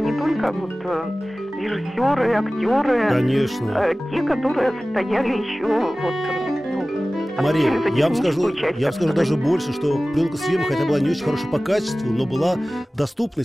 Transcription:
0.00 0.37 D4 loud
0.00 0.20 G4 medium
0.00 0.20 A4 medium
0.05 0.37 D3 medium
0.21 0.70 E4 medium
0.36 0.52 A3 loud
0.36 0.87 D4 medium
0.53 0.68 F#3 medium
0.53 0.86 F#4 medium
0.70 1.19 A4 medium
0.88 1.20 B4 medium
1.03 1.36 G3 medium
1.21 1.68 A4 medium
1.38 1.86 G4 medium
1.53 1.85 D4 medium
1.69 1.87 E3 medium
1.69 2.18 A4 medium
1.85 2.37 F#3 medium
1.85 2.18 G5 medium
2.02 2.35 D3 medium
2.18 2.68 E4 medium
2.36 2.52 A3 loud
2.36 2.85 D4 medium
2.52 2.82 A3 loud
2.52 2.85 F#4 medium
2.69 3.17 A4 medium
2.85 3.00 D4 medium
2.85 3.18 B4 medium
3.01 3.34 G3 medium
3.01 3.31 D4 medium
3.18 3.66 A4 medium
3.34 3.49 A3 loud
3.34 3.82 G4 medium
3.50 3.66 B3 medium
3.50 3.83 D4 medium
3.68 4.16 A4 medium
3.84 4.16 G4 medium
4.00 4.32 D3 medium
4.17 4.35 D4 medium
4.17 4.66 E4 medium
4.33 4.50 C4 medium
4.33 4.82 D4 medium
4.49 4.84 B3 medium
4.49 4.82 F#4 medium
4.65 5.13 A4 medium
4.81 5.01 A3 medium
4.81 5.14 B4 medium
4.98 5.31 G3 medium
4.98 5.48 B3 medium
5.15 5.63 A4 medium
5.32 5.80 G4 medium
5.48 5.81 D4 medium
5.64 5.82 D4 medium
5.64 6.13 A4 medium
5.80 5.96 E4 loud
5.80 6.13 G4 medium
5.97 6.30 D3 medium
5.97 6.49 F#4 loud
6.24 6.38 G5 medium
6.32 6.46 F#5 medium
6.40 6.54 E5 medium
6.47 6.63 D4 loud
6.47 6.80 F#4 medium
6.47 6.63 F#5 medium
6.56 6.71 D5 medium
6.64 6.81 C4 medium
6.64 6.79 C5 medium
6.73 6.87 B4 medium
6.80 6.96 D4 medium
6.80 6.95 A4 medium
6.89 7.03 G4 medium
6.96 7.28 G3 medium
6.96 7.11 A4 medium
7.04 7.19 B4 medium
7.13 7.28 E4 medium
7.13 7.27 C5 medium
7.20 7.35 A4 medium
7.29 7.47 F#4 loud
7.29 7.44 B4 medium
7.36 7.52 C5 medium
7.45 7.77 D4 medium
7.45 7.60 E4 medium
7.45 7.97 E4 loud
7.52 7.68 F#4 medium
7.61 7.76 G4 medium
7.69 7.84 F#4 medium
7.77 7.93 G4 medium
7.85 8.01 F#4 medium
7.94 8.26 D3 medium
7.94 8.27 D4 medium
8.10 8.59 E4 medium
8.27 8.76 D4 medium
8.43 8.76 F#4 medium
8.59 9.06 A4 medium
8.76 9.08 B4 medium
8.92 9.25 G3 medium
9.07 9.27 G3 medium
9.07 9.56 A4 medium
9.25 9.44 A3 medium
9.25 9.73 G4 medium
9.41 9.91 B3 medium
9.41 9.74 D4 medium
9.58 10.07 A4 medium
9.74 10.06 G4 medium
9.91 10.23 D3 medium
9.91 10.21 D4 medium
10.07 10.56 E4 medium
10.23 10.72 D4 medium
10.39 10.72 F#4 medium
10.39 10.55 F#4 loud
10.56 10.71 F#4 loud
10.56 11.04 A4 medium
10.72 10.90 E4 medium
10.72 11.05 B4 medium
10.88 11.21 G3 medium
10.88 11.05 D4 medium
11.05 11.12 C4 medium
11.05 11.54 A4 medium
11.21 11.56 B3 loud
11.21 11.69 G4 medium
11.37 11.70 D4 medium
11.55 11.70 A3 medium
11.55 12.03 A4 medium
11.70 12.23 A3 medium
11.70 12.03 G4 medium
11.88 12.20 D3 medium
12.04 12.52 E4 medium
12.21 12.57 F#3 medium
12.36 12.68 F#4 medium
12.52 12.70 A3 medium
12.52 12.85 D4 medium
12.68 12.85 B3 medium
12.68 12.85 A4 medium

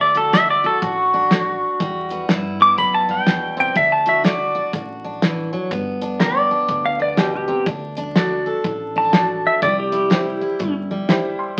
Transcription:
0.00 0.64 D2 medium
0.00 0.29 D3 medium
0.00 1.12 D4 medium
0.00 0.17 D5 medium
0.15 0.33 F#4 medium
0.15 0.33 A4 medium
0.15 closed hi-hat medium
0.33 0.78 A3 medium
0.33 0.63 F#4 medium
0.33 0.49 E5 loud
0.33 snare loud
0.33 closed hi-hat medium
0.50 0.66 D5 medium
0.64 1.78 F#4 medium
0.64 0.82 A4 medium
0.82 1.62 A1 medium
0.82 1.27 A2 medium
0.82 2.25 F#4 medium
0.82 kick loud
0.82 closed hi-hat medium
1.14 1.78 D4 medium
1.31 1.76 A3 medium
1.31 snare loud
1.31 closed hi-hat medium
1.80 2.25 E2 medium
1.80 2.20 E2 medium
1.80 3.08 G3 medium
1.80 kick loud
1.80 closed hi-hat medium
2.10 2.59 B3 medium
2.10 closed hi-hat medium
2.29 2.70 G2 medium
2.29 2.74 E3 medium
2.29 3.76 E4 medium
2.29 snare loud
2.29 closed hi-hat medium
2.60 3.76 B3 medium
2.60 2.77 D6 medium
2.78 3.19 F#2 medium
2.78 3.23 B2 medium
2.78 2.94 B5 medium
2.78 kick loud
2.78 closed hi-hat medium
2.94 3.10 A5 medium
3.09 3.76 G3 medium
3.09 3.58 G5 loud
3.26 3.68 E2 medium
3.26 3.56 B2 medium
3.26 snare loud
3.26 closed hi-hat medium
3.57 3.75 C3 medium
3.57 3.75 G5 medium
3.75 4.56 D2 medium
3.75 4.21 D3 medium
3.75 5.04 D4 medium
3.75 3.92 E5 medium
3.75 kick loud
3.75 closed hi-hat medium
3.92 4.08 A5 medium
4.06 4.24 F#4 medium
4.06 4.24 E5 medium
4.06 closed hi-hat medium
4.24 4.69 A3 medium
4.24 4.54 F#4 medium
4.24 4.72 D5 loud
4.24 snare loud
4.24 closed hi-hat medium
4.55 5.69 F#4 medium
4.73 5.54 A1 medium
4.73 5.18 A2 medium
4.73 kick loud
4.73 closed hi-hat medium
5.04 6.01 D4 medium
5.22 5.52 E3 medium
5.22 snare loud
5.22 closed hi-hat medium
5.53 5.71 F#3 medium
5.71 6.51 G1 medium
5.71 6.16 G2 medium
5.71 6.98 B3 medium
5.71 kick loud
5.71 closed hi-hat medium
6.02 6.51 D4 medium
6.02 closed hi-hat medium
6.20 6.65 D3 medium
6.20 7.65 G4 medium
6.20 6.37 A#4 loud
6.20 snare loud
6.20 closed hi-hat medium
6.37 6.84 D5 medium
6.51 7.65 D4 medium
6.68 7.49 D2 medium
6.68 7.14 G2 medium
6.68 kick loud
6.68 closed hi-hat medium
6.86 7.01 F5 medium
6.99 7.65 B3 medium
6.99 7.17 D5 medium
7.17 7.47 B2 medium
7.17 7.34 G4 medium
7.17 snare loud
7.17 closed hi-hat medium
7.35 7.66 G4 medium
7.48 7.66 C3 medium
7.66 8.47 D2 medium
7.66 8.12 D3 medium
7.66 7.96 D4 medium
7.66 kick loud
7.66 closed hi-hat medium
7.97 8.15 D4 medium
7.97 closed hi-hat medium
8.16 8.61 F#3 medium
8.16 8.94 D4 medium
8.16 8.56 F#4 medium
8.16 8.56 A4 medium
8.16 8.56 D5 medium
8.16 snare loud
8.16 closed hi-hat medium
8.46 9.60 A4 medium
8.64 9.44 A1 medium
8.64 9.10 A2 medium
8.64 kick loud
8.64 closed hi-hat medium
8.96 9.60 D4 medium
8.96 9.45 A5 loud
9.13 9.58 F#3 medium
9.13 9.54 F#4 medium
9.13 9.54 A4 medium
9.13 9.54 D5 medium
9.13 snare loud
9.13 closed hi-hat medium
9.47 9.62 E5 loud
9.62 10.42 C2 medium
9.62 10.07 C3 medium
9.62 10.90 G3 medium
9.62 9.78 D5 medium
9.62 kick loud
9.62 closed hi-hat medium
9.79 10.74 G4 loud
9.92 10.10 E4 medium
9.92 closed hi-hat medium
10.10 10.56 E3 medium
10.10 10.51 E4 medium
10.10 10.40 E4 medium
10.10 10.51 G4 medium
10.10 10.51 C5 medium
10.10 snare loud
10.10 closed hi-hat medium
10.41 11.55 E4 medium
10.59 11.40 G1 medium
10.59 11.05 G2 medium
10.59 kick loud
10.59 closed hi-hat medium
10.91 11.58 G3 medium
11.08 11.54 E3 medium
11.08 11.49 E4 medium
11.08 11.49 G4 medium
11.08 11.49 C5 medium
11.08 11.37 E5 medium
11.08 snare loud
11.08 closed hi-hat medium
11.39 11.56 C6 medium

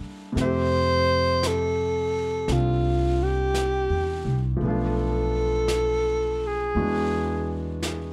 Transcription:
0.00 0.34 G3 medium
0.00 0.36 A#3 soft
0.00 0.37 D4 soft
0.00 0.38 E4 soft
0.00 0.40 A4 medium
0.00 muted upright bass stroke soft
0.32 2.44 F2 medium
0.32 4.59 C3 medium
0.32 4.58 A3 soft
0.37 2.47 C4 medium
0.37 4.63 E5 medium
0.37 brush sweep soft
0.37 snare soft
0.41 4.64 G4 medium
0.41 1.49 C5 loud
1.43 brush sweep soft
1.43 snare soft
1.43 hi-hat pedal soft
1.47 2.54 A4 medium
2.48 3.86 C2 medium
2.48 4.61 C4 soft
2.48 4.61 D4 soft
2.48 4.61 F4 soft
2.48 4.62 A4 soft
2.48 brush sweep soft
2.48 snare soft
2.52 3.25 F4 medium
3.23 4.45 G4 medium
3.54 brush sweep soft
3.54 snare soft
3.54 hi-hat pedal soft
3.90 4.23 E2 medium
4.25 4.58 C2 medium
4.57 6.73 F3 medium
4.57 6.74 A3 soft
4.61 6.71 B1 medium
4.61 6.75 B3 soft
4.61 6.48 A4 medium
4.61 brush sweep soft
4.65 6.75 D4 soft
4.65 6.79 F4 medium
5.68 brush sweep soft
5.68 snare soft
5.68 hi-hat pedal soft
6.47 7.87 G#4 medium
6.75 8.13 E2 medium
6.75 8.13 E3 soft
6.75 8.13 G#3 soft
6.75 8.13 B3 soft
6.75 8.13 D4 soft
6.75 8.13 F#4 soft
6.75 brush sweep soft
7.83 8.13 G#4 soft
7.83 brush sweep soft
7.83 snare soft
7.83 hi-hat pedal soft

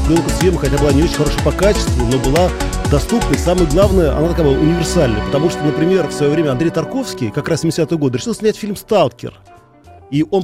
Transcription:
0.00 3.78 E3 medium
0.00 1.85 A3 medium
0.00 1.40 C#4 loud
0.00 1.85 C#4 medium
0.00 2.47 E4 medium
0.00 0.66 F#4 medium
0.00 0.70 B5 medium
0.04 0.13 A1 medium
0.04 0.13 E4 medium
0.04 0.13 E5 medium
0.04 closed hi-hat soft
0.16 0.22 A4 medium
0.16 0.22 A5 medium
0.16 closed hi-hat loud
0.16 mid tom medium
0.16 tambourine medium
0.16 low woodblock medium
0.29 0.37 A1 medium
0.29 0.37 A3 loud
0.29 0.37 A4 medium
0.29 2.65 C#5 medium
0.29 closed hi-hat medium
0.41 0.46 A3 medium
0.41 0.46 A4 medium
0.41 1.87 A5 medium
0.41 finger snap loud
0.41 kick loud
0.41 snare loud
0.41 closed hi-hat medium
0.41 ride medium
0.41 tambourine loud
0.41 low woodblock soft
0.53 closed hi-hat soft
0.65 0.74 A1 loud
0.65 0.74 C#4 medium
0.65 0.74 C#5 medium
0.65 closed hi-hat loud
0.65 tambourine medium
0.77 0.86 A1 medium
0.77 closed hi-hat medium
0.77 mid tom loud
0.77 low woodblock medium
0.89 0.95 E4 medium
0.89 0.95 E5 medium
0.89 kick loud
0.89 closed hi-hat medium
0.89 ride medium
0.89 tambourine medium
1.02 1.10 E1 medium
1.02 1.07 A3 loud
1.02 1.07 A4 medium
1.02 closed hi-hat soft
1.02 low woodblock medium
1.14 1.20 C#4 loud
1.14 1.20 C#5 medium
1.14 closed hi-hat loud
1.14 tambourine medium
1.26 1.35 E1 medium
1.26 closed hi-hat medium
1.38 2.26 E4 medium
1.38 1.44 A4 medium
1.38 1.44 A5 medium
1.38 finger snap loud
1.38 kick loud
1.38 snare loud
1.38 closed hi-hat medium
1.38 mid tom loud
1.38 ride medium
1.38 tambourine medium
1.38 low woodblock medium
1.51 1.59 E4 medium
1.51 1.59 E5 medium
1.51 closed hi-hat soft
1.63 1.71 A1 loud
1.63 1.68 A4 medium
1.63 1.68 A5 medium
1.63 closed hi-hat loud
1.63 tambourine medium
1.63 low woodblock medium
1.75 1.83 A1 medium
1.75 1.83 A3 loud
1.75 1.83 A4 medium
1.75 snare soft
1.75 closed hi-hat medium
1.87 3.80 F#3 medium
1.87 1.93 A#3 medium
1.87 3.80 A#3 medium
1.87 3.81 F#4 medium
1.87 1.93 A#4 medium
1.87 kick loud
1.87 closed hi-hat medium
1.87 ride medium
1.87 tambourine medium
1.99 2.08 F#1 medium
1.99 closed hi-hat soft
1.99 mid tom medium
1.99 low woodblock medium
2.09 2.20 C#4 medium
2.09 2.20 C#5 medium
2.09 3.82 E5 loud
2.09 closed hi-hat loud
2.09 tambourine medium
2.24 2.32 E1 medium
2.24 closed hi-hat medium
2.24 low woodblock soft
2.36 2.41 E4 medium
2.36 2.99 F#4 loud
2.36 2.41 E5 medium
2.36 finger snap loud
2.36 kick loud
2.36 snare loud
2.36 closed hi-hat medium
2.36 ride medium
2.36 tambourine loud
2.48 2.54 A#3 loud
2.48 2.54 A#4 medium
2.48 closed hi-hat soft
2.60 2.69 F#1 loud
2.60 2.66 C#4 loud
2.60 2.66 C#5 medium
2.60 snare loud
2.60 closed hi-hat loud
2.60 mid tom medium
2.60 tambourine medium
2.60 low woodblock medium
2.73 2.81 F#1 medium
2.73 closed hi-hat medium
2.85 2.90 F#4 medium
2.85 2.90 F#5 medium
2.85 kick loud
2.85 closed hi-hat medium
2.85 ride medium
2.85 tambourine medium
2.85 low woodblock medium
2.97 3.05 F#1 medium
2.97 3.05 E4 medium
2.97 3.05 E5 medium
2.97 closed hi-hat soft
3.09 3.73 F#4 loud
3.09 3.15 A#4 medium
3.09 3.15 A#5 medium
3.09 closed hi-hat loud
3.09 tambourine medium
3.21 3.30 F#1 medium
3.21 3.25 F#4 medium
3.21 3.25 F#5 medium
3.21 snare loud
3.21 closed hi-hat medium
3.21 mid tom medium
3.21 tambourine medium
3.21 low woodblock medium
3.33 3.42 C#4 loud
3.33 3.42 C#5 medium
3.33 finger snap loud
3.33 kick loud
3.33 closed hi-hat medium
3.33 ride medium
3.46 closed hi-hat soft
3.46 tambourine medium
3.46 low woodblock soft
3.58 3.66 F#1 loud
3.58 3.66 E5 loud
3.58 3.66 E6 medium
3.58 snare loud
3.58 closed hi-hat loud
3.58 tambourine medium
3.70 3.79 F#1 medium
3.70 closed hi-hat medium
3.82 5.25 B1 medium
3.82 8.38 B2 medium
3.82 8.38 F#3 medium
3.82 4.05 B3 loud
3.82 8.38 D4 medium
3.82 8.38 F#4 loud
3.82 8.38 F#4 medium
3.82 8.38 B4 medium
3.82 8.38 F#5 medium
3.82 kick loud
3.82 floor tom loud
3.82 open hi-hat loud
3.82 impact medium
3.90 8.46 D5 medium
3.97 8.49 B5 medium

